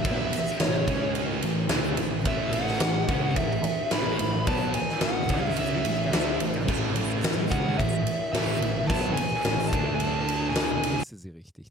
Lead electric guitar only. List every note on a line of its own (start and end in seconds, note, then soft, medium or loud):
0.03 0.61 E5 medium
0.60 1.11 C#5 medium
2.28 2.53 E5 medium
2.54 3.37 F#5 medium
3.37 3.94 E5 loud
3.93 4.48 B5 loud
4.48 4.74 A5 loud
4.75 5.03 G#5 medium
5.04 5.48 F#5 loud
5.48 5.58 E5 loud
5.59 6.37 E5 medium
7.51 7.77 F#5 loud
7.78 8.31 E5 medium
8.33 8.90 E5 loud
8.87 9.13 A5 loud
9.14 9.68 G#5 loud
9.68 9.94 A5 loud
9.95 10.49 A5 loud
10.50 11.03 G#5 loud